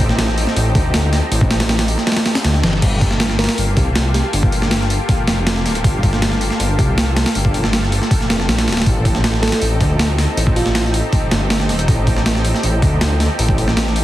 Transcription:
Already playing: detuned saw bass A1, analog synth pad C4 D#4 G4 A4
0.09 snare
0.19 snare, open hi-hat
0.28 snare
0.38 open hi-hat
0.47 snare
0.56 detuned saw bass A1, open hi-hat
0.75 detuned saw bass D2, kick, open hi-hat
0.94 snare, open hi-hat
1.13 snare, open hi-hat
1.32 detuned saw bass A1, open hi-hat
1.41 kick
1.51 snare, open hi-hat
1.60 snare, open hi-hat
1.69 snare, open hi-hat
1.79 snare, open hi-hat
1.88 open hi-hat
1.98 snare
2.07 snare, open hi-hat
2.12 snare, open hi-hat
2.17 snare, open hi-hat
2.26 snare, open hi-hat
2.35 snare, open hi-hat
2.44 detuned saw bass D2, snare, open hi-hat
2.54 snare
2.63 detuned saw bass G1, snare, open hi-hat
2.73 snare
2.82 detuned saw bass G1, analog synth pad A#3 F4 G4 A4, kick, open hi-hat, crash
3.01 kick, open hi-hat
3.11 snare
3.20 snare, open hi-hat
3.30 snare
3.39 fm electric piano A#4, snare, open hi-hat
3.44 snare, open hi-hat
3.49 snare, open hi-hat
3.58 detuned saw bass G1, open hi-hat
3.77 detuned saw bass C2, kick, open hi-hat
3.96 snare, open hi-hat
4.14 fm electric piano G4, snare, open hi-hat
4.24 fm electric piano G4
4.33 detuned saw bass G1, open hi-hat
4.43 kick
4.52 open hi-hat
4.62 snare
4.71 snare, open hi-hat
4.81 snare
4.90 open hi-hat
5.09 kick, open hi-hat
5.28 detuned saw bass F1, snare, open hi-hat
5.47 snare, open hi-hat
5.56 snare
5.65 detuned saw bass D1, snare, open hi-hat
5.75 closed hi-hat
5.84 detuned saw bass G1, kick, open hi-hat
6.03 kick, open hi-hat
6.13 snare
6.22 snare, open hi-hat
6.32 snare
6.41 open hi-hat
6.50 snare
6.60 detuned saw bass G1, open hi-hat
6.79 detuned saw bass C2, kick, open hi-hat
6.98 snare, open hi-hat
7.17 snare, open hi-hat
7.26 snare, open hi-hat
7.35 detuned saw bass G1, open hi-hat
7.45 kick
7.54 open hi-hat
7.64 snare
7.73 snare, open hi-hat
7.83 snare
7.92 open hi-hat
8.02 snare
8.11 kick, open hi-hat
8.21 snare
8.30 detuned saw bass F1, snare, open hi-hat
8.40 snare
8.49 detuned saw bass A#1, snare, open hi-hat
8.58 snare, open hi-hat
8.68 detuned saw bass D1, snare, open hi-hat
8.72 snare, open hi-hat
8.77 snare, open hi-hat
8.82 snare, open hi-hat
8.86 detuned saw bass A1, analog synth pad C4 D#4 G4, kick, open hi-hat
9.05 kick, open hi-hat
9.15 snare
9.24 snare, open hi-hat
9.34 snare
9.42 fm electric piano A4, snare, open hi-hat
9.48 snare, open hi-hat
9.52 snare, open hi-hat
9.62 detuned saw bass A1, open hi-hat
9.81 detuned saw bass D2, kick, open hi-hat
9.99 snare, open hi-hat
10.18 snare, open hi-hat
10.37 detuned saw bass A1, open hi-hat
10.47 kick
10.56 fm electric piano F4, open hi-hat
10.66 snare
10.75 snare, open hi-hat
10.85 snare
10.94 open hi-hat
11.13 kick, open hi-hat
11.31 detuned saw bass G1, snare, open hi-hat
11.50 snare, open hi-hat
11.60 snare
11.69 detuned saw bass D#1, snare, open hi-hat
11.79 closed hi-hat
11.88 detuned saw bass A1, kick, open hi-hat
12.07 kick, open hi-hat
12.16 snare
12.26 snare, open hi-hat
12.35 snare
12.45 open hi-hat
12.54 snare
12.63 detuned saw bass A1, open hi-hat
12.82 detuned saw bass D2, kick, open hi-hat
13.01 snare, open hi-hat
13.20 snare, open hi-hat
13.39 detuned saw bass A1, open hi-hat
13.49 kick
13.58 open hi-hat
13.68 snare
13.77 snare, open hi-hat
13.87 snare
13.96 open hi-hat

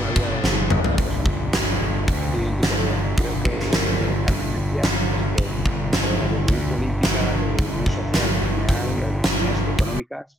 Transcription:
0.16 picked electric bass G1, kick, ride
0.44 picked electric bass G1, snare
0.70 mid tom
0.84 floor tom
0.98 picked electric bass G1, kick, open hi-hat
1.26 picked electric bass G1, kick
1.53 picked electric bass G1, snare, open hi-hat
1.81 picked electric bass G1
2.08 picked electric bass D2, kick, open hi-hat
2.36 picked electric bass G1
2.63 picked electric bass G1, snare, open hi-hat
3.18 picked electric bass G1, kick, open hi-hat
3.45 picked electric bass G1, kick
3.60 snare
3.73 picked electric bass G1, snare, open hi-hat
4.01 picked electric bass G1
4.28 picked electric bass G1, kick, open hi-hat
4.56 picked electric bass G1
4.83 picked electric bass G1, snare, open hi-hat
5.38 picked electric bass G1, kick, open hi-hat
5.66 picked electric bass G1, kick
5.93 picked electric bass G1, snare, open hi-hat
6.22 picked electric bass G1
6.48 picked electric bass D2, kick, open hi-hat
6.77 picked electric bass G1
7.03 picked electric bass G1, snare, open hi-hat
7.58 picked electric bass G1, kick, open hi-hat
7.86 picked electric bass G1, kick
8.14 picked electric bass G1, snare, open hi-hat
8.41 picked electric bass G1
8.69 picked electric bass G1, kick, open hi-hat
8.96 picked electric bass G1
9.24 picked electric bass G1, snare, open hi-hat
9.79 picked electric bass G1, kick, open hi-hat

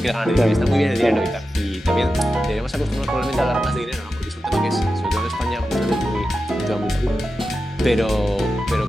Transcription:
Already playing: grand piano A4
0.06 upright bass C3, ride
0.25 grand piano F3 B3 E4 A4
0.35 upright bass A2, hi-hat pedal, ride
0.55 grand piano E3 A3 D4 F4, kick
0.65 upright bass G2, ride
0.71 grand piano G4 C5 E5 G5
0.95 upright bass F2, hi-hat pedal, ride
1.00 grand piano F4 A4 C5 F5
1.17 grand piano A4 E5 F5 A5
1.25 upright bass C#2, ride
1.55 upright bass D#2, hi-hat pedal, ride
1.74 ride
1.85 upright bass F2, grand piano F3 A#3 D#4 G#4 A#4 D#5 F5 A#5, ride
2.03 kick
2.14 upright bass C#2, grand piano F3 A#3 D#4 G#4, hi-hat pedal, ride
2.18 grand piano G#4 D#5 F5 G#5
2.33 grand piano B4 F5 G#5 B5, ride
2.44 upright bass F#1, ride
2.73 upright bass G#1, hi-hat pedal, ride
2.92 snare, ride
3.03 upright bass A#1, ride
3.08 grand piano C#5 F#5 G#5 C#6
3.21 snare
3.32 upright bass B1, grand piano E3 A#3 D#4 F#4 A#5, hi-hat pedal, ride
3.38 grand piano B4 F#5 G#5 B5
3.54 grand piano D#5 G#5 B5 D#6
3.63 upright bass C#2, ride
3.82 muted upright bass stroke
3.92 upright bass D#2, hi-hat pedal, ride
4.11 kick, ride
4.21 upright bass E2, ride
4.44 grand piano G#5
4.52 upright bass G#2, grand piano F3 A#3 D#4 G4, hi-hat pedal, ride
4.57 grand piano A#5
4.71 grand piano F#3 B3 E4 G#4 G5, ride
4.82 upright bass F#2, ride
4.87 grand piano G#5
5.04 grand piano A#5
5.11 upright bass E2, hi-hat pedal, ride
5.17 grand piano C#6
5.30 grand piano B5, ride
5.40 upright bass D#2, ride
5.46 grand piano A#5
5.59 grand piano C#5, muted upright bass stroke, kick
5.71 upright bass C#2, grand piano G3 C4 F4 A4, hi-hat pedal, ride
5.75 grand piano E5
5.81 snare
5.88 grand piano F#3 B3 E4 G#4 G#5, snare, ride
6.00 upright bass B1, ride
6.05 grand piano A#5
6.15 grand piano B5, kick
6.24 grand piano A#5
6.29 upright bass D#2, hi-hat pedal, ride
6.34 grand piano G#5
6.49 grand piano F#3 B3 E4 G#4 E5, ride
6.58 upright bass G#1, ride
6.63 grand piano D#5
6.82 grand piano F#5
6.89 upright bass F#1, hi-hat pedal, ride
7.07 grand piano A3 D4 G#4 C#5
7.19 upright bass E1, ride
7.24 grand piano E5
7.39 grand piano F#5, snare
7.48 upright bass F#1, hi-hat pedal, ride
7.54 grand piano A5
7.78 upright bass C#2, grand piano F#3 B3 E4 A4, ride
7.98 ride
8.08 upright bass A1, hi-hat pedal, ride
8.27 ride
8.38 upright bass B1, grand piano F#3 B3 E4 A4, ride
8.42 grand piano A5
8.58 grand piano B5
8.67 upright bass D2, hi-hat pedal, ride
8.71 grand piano D6
8.78 upright bass B1

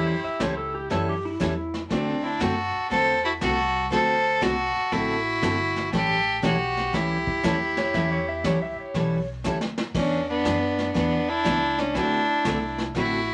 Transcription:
Already playing: upright bass E2, steel-string acoustic guitar E3 G3 C#4 E4 A4, fiddle E4 G4
0.06 pedal steel guitar C5
0.23 pedal steel guitar E5, muted upright bass stroke
0.40 upright bass C#2, steel-string acoustic guitar E3 G3 C#4 E4 A4, pedal steel guitar C5, kick, snare, hi-hat pedal
0.57 pedal steel guitar A4
0.75 pedal steel guitar G4
0.90 upright bass F#2, steel-string acoustic guitar E3 G3 C#4 E4 A4, pedal steel guitar A4, brush sweep, kick, snare
1.09 pedal steel guitar G4
1.25 pedal steel guitar E4
1.40 upright bass E2, steel-string acoustic guitar E3 G3 C#4 E4 A4, pedal steel guitar E4, kick, snare, hi-hat pedal
1.74 snare
1.90 upright bass D2, steel-string acoustic guitar D3 A3 C4 F#4 A4, fiddle C4 D4, brush sweep, kick, snare
2.24 fiddle D4 E4
2.40 upright bass F#2, steel-string acoustic guitar D3 A3 C4 F#4 A4, fiddle F#4 A4, kick, snare, hi-hat pedal
2.75 muted upright bass stroke
2.90 upright bass E2, steel-string acoustic guitar D3 A3 C4 F#4 A4, fiddle A4 C5, brush sweep, kick, snare
3.25 fiddle E4 F#4
3.41 upright bass C2, steel-string acoustic guitar D3 A3 C4 F#4 A4, fiddle F#4 A4, kick, snare, hi-hat pedal
3.91 upright bass D2, steel-string acoustic guitar D3 A3 C4 F#4 A4, fiddle A4 C5, brush sweep, kick, snare
4.41 upright bass C2, steel-string acoustic guitar D3 A3 C4 F#4 A4, fiddle F#4 A4, kick, snare, hi-hat pedal
4.76 muted upright bass stroke
4.92 upright bass A1, steel-string acoustic guitar D3 A3 C4 F#4 A4, fiddle E4 F#4, brush sweep, kick, snare
5.42 upright bass G1, steel-string acoustic guitar D3 A3 C4 F#4 A4, kick, snare, hi-hat pedal
5.76 snare
5.93 upright bass A1, steel-string acoustic guitar E3 G3 C#4 E4 A4, fiddle G4 A4, brush sweep, kick, snare
6.42 upright bass B1, steel-string acoustic guitar E3 G3 C#4 E4 A4, fiddle F#4 G4, kick, snare, hi-hat pedal
6.77 snare
6.93 upright bass C#2, steel-string acoustic guitar E3 G3 C#4 E4 A4, fiddle E4 G4, brush sweep, kick, snare
7.27 kick
7.43 upright bass D#2, steel-string acoustic guitar E3 G3 C#4 E4 A4, kick, snare, hi-hat pedal
7.77 pedal steel guitar C#5, snare
7.94 upright bass E2, steel-string acoustic guitar E3 G3 C#4 E4 A4, pedal steel guitar E5, brush sweep, kick, snare
8.12 pedal steel guitar C#5
8.29 pedal steel guitar E5
8.44 upright bass C#2, steel-string acoustic guitar E3 G3 C#4 E4 A4, pedal steel guitar C#5, kick, snare, hi-hat pedal
8.62 pedal steel guitar E5
8.79 pedal steel guitar C#5, muted upright bass stroke
8.94 upright bass B1, steel-string acoustic guitar E3 G3 C#4 E4 A4, brush sweep, kick, snare
9.44 upright bass D2, steel-string acoustic guitar E3 G3 C#4 E4 A4, snare, hi-hat pedal
9.61 snare
9.78 snare
9.95 upright bass E2, steel-string acoustic guitar E3 B3 D4 G#4, fiddle C#4 D4, brush sweep, kick, snare, crash
10.29 fiddle B3 D4
10.45 upright bass F#2, steel-string acoustic guitar E3 B3 D4 G#4, kick, snare, hi-hat pedal
10.79 snare
10.94 upright bass E2, steel-string acoustic guitar E3 B3 D4 G#4, fiddle B3 D4, brush sweep, kick, snare
11.29 fiddle D4 E4
11.44 upright bass C#2, steel-string acoustic guitar E3 B3 D4 G#4, kick, snare, hi-hat pedal
11.78 fiddle C#4 D4, snare
11.95 upright bass D2, steel-string acoustic guitar D3 A3 C4 F#4 A4, fiddle D4 E4, brush sweep, kick, snare
12.45 upright bass C2, steel-string acoustic guitar D3 A3 C4 F#4 A4, kick, snare, hi-hat pedal
12.78 snare
12.95 upright bass A1, steel-string acoustic guitar D3 A3 C4 F#4 A4, fiddle E4 F#4, brush sweep, kick, snare

